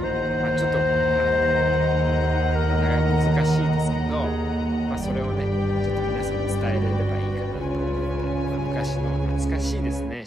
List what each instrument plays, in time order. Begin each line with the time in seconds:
0.04 double bass section D#2, synth drone D#2, cello section D#2, clarinet C5, violin section D#5 F#5 A#5
2.54 clarinet A#4
4.21 clarinet G#4
5.04 double bass section G1, synth drone G1, cello section G2, clarinet G4, violin section B4 D5 G5
6.73 clarinet F#4
7.59 synth drone C#2, double bass section C#2, cello section C#3, clarinet F4, violin section C#5 G#5